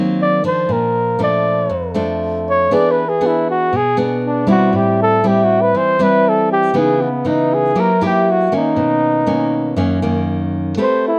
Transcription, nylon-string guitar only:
Already playing: D#3 F#3 A#3 C4
0.44 F3 D4
0.69 A#2
1.19 F3 A3 D4
1.70 F2
1.94 F3 A3 D4
2.71 E3 B3 D4 G#4
3.21 B3 D4 G#4
3.73 B2
3.97 B3 D4 G#4
4.47 G3 C4 E4
4.73 A2
5.24 G3 C4 E4
5.75 E3
5.99 G3 C4 E4
6.74 C#3 E3 B3 D#4
7.25 E3 B3 D#4
7.75 F#3 A#3 E4 G4
8.01 A#3 E4 G4
8.52 D#3 A#3 C#4
8.76 B2
9.27 D#3 A#3 C#4
9.76 F#2 D#3 A#3 C#4
10.02 D#3 A#3 C#4
10.77 A3 C4 G4 B4

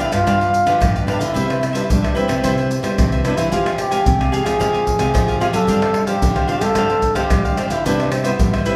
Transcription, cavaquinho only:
0.00 D4 G4 B4 F5
0.12 G4 B4 F5
0.27 D4 G4 B4 F5
0.41 G4 B4 F5
0.53 muted cavaquinho stroke
0.66 G4 B4 F5
0.95 G4 B4 F5
1.07 D4 G4 B4 F5
1.19 G4 B4 F5
1.34 E4 B4 C5 E5
1.48 B4 C5 E5
1.60 muted cavaquinho stroke
1.73 B4 C5 E5
2.02 B4 C5 E5
2.15 E4 B4 C5 E5
2.28 B4 C5 E5
2.44 E4 B4 C5 E5
2.58 B4 C5 E5
2.72 muted cavaquinho stroke
2.83 B4 C5 E5
3.12 B4 C5 E5
3.24 E4 B4 C5 E5
3.37 B4 C5 E5
3.51 G4 G#4 F5 G#5
3.66 G4 F5 G#5
3.79 muted cavaquinho stroke
3.91 G4 F5 G#5
4.20 G4 F5 G#5
4.32 G4 G#4 F5 G#5
4.44 G4 F5 G#5
4.59 G4 G#4 F5 G#5
4.73 G4 F5 G#5
4.87 muted cavaquinho stroke
5.00 G4 F5 G#5
5.28 G4 F5 G#5
5.40 G4 G#4 F5 G#5
5.53 G4 F5 G#5
5.69 D4 G4 C5 F5
5.82 G4 C5 F5
5.94 muted cavaquinho stroke
6.07 G4 C5 F5
6.35 G4 C5 F5
6.48 D4 G4 C5 F5
6.61 G4 C5 F5
6.77 D4 G4 C5 F5
6.90 G4 C5 F5
7.02 muted cavaquinho stroke
7.15 G4 C5 F5
7.45 G4 C5 F5
7.57 D4 G4 C5 F5
7.70 G4 C5 F5
7.86 E4 B4 C5 E5
8.00 B4 C5 E5
8.12 muted cavaquinho stroke
8.24 B4 C5 E5
8.53 B4 C5 E5
8.66 E4 B4 C5 E5

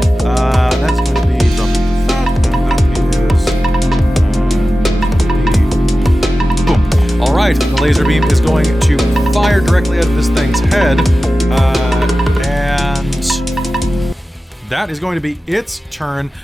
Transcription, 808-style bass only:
Already playing: A#1
0.19 A#1
0.71 A#1
1.40 F1
2.44 F1
2.95 F1
3.47 F1
4.16 F1
5.20 F1
5.71 F1
6.23 F1
6.92 A#1
7.95 A#1
8.47 A#1
8.99 A#1
9.68 A#1
10.71 A#1
11.23 A#1
11.75 A#1
12.44 F1
13.82 F1

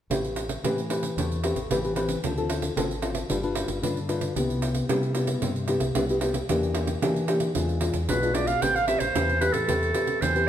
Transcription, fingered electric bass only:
0.10 A1
0.64 A2
1.17 E2
1.55 A1
1.70 A1
2.24 D2
2.77 G#1
3.30 G1
3.68 G1
3.83 G2
4.36 C2
4.89 C3
5.42 G2
5.81 C2
5.96 C2
6.49 E2
7.02 E3
7.56 E2
7.94 E2
8.09 B1
8.62 A1
9.00 A1
9.15 E2
9.53 A2
9.69 E2
10.22 E2

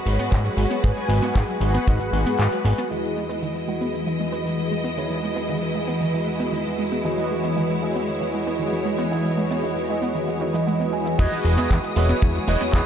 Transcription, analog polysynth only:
Already playing: F#4 G#4 B4 C#5
0.82 F#4 G#4 B4 G#5
1.61 F#4 G#4 B4 F#5
2.90 E3 F#4 G#4 B4 D#5
7.04 E3 F#4 G#4 B4 D#5
11.18 F#4 G#4 B4 D#5
11.95 F#4 G#4 B4 C#5

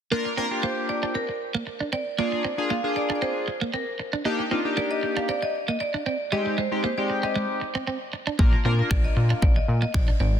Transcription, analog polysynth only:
0.11 A#3 D4 F4 A#4
0.37 A#3 D4 F4 A#4
0.51 A#3 D4 F4 G4
2.18 A#3 D4 F4 G#4
2.58 A#3 D4 F4 G#4
2.84 A#3 D4 F4 G#4
4.25 A#3 D4 D#4 G4
4.51 A#3 D4 D#4 F4
4.65 A#3 D4 D#4 G4
6.32 G#3 C4 D#4 G4
6.71 G#3 C4 D#4 G4
6.97 G#3 C4 D#4 G4
8.39 A#3 D4 F4 A#4
8.65 A#3 D4 F4 A#4
8.78 A#3 D4 F4 A#4

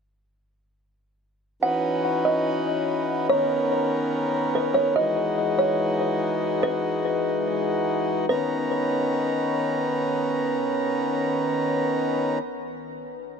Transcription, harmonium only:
1.63 E3 C#4 D#4 F#4 B4
3.30 D#3 B3 C#4 A#4
4.96 E3 G#3 D#4 F#4
8.29 D#3 B3 C#4 A#5

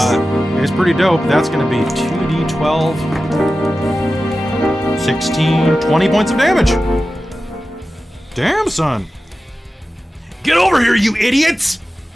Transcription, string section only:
Already playing: G2 F4
0.05 D#3 G3 A#3
3.34 G2 A#3 C4 G4
4.98 F3 A#3 D#4
6.61 F3 A#3 C4 A4

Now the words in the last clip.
Uh, it's pretty dope. That's going to be 2d12, 16, 20 points of damage. Damn, son. Get over here, you idiots!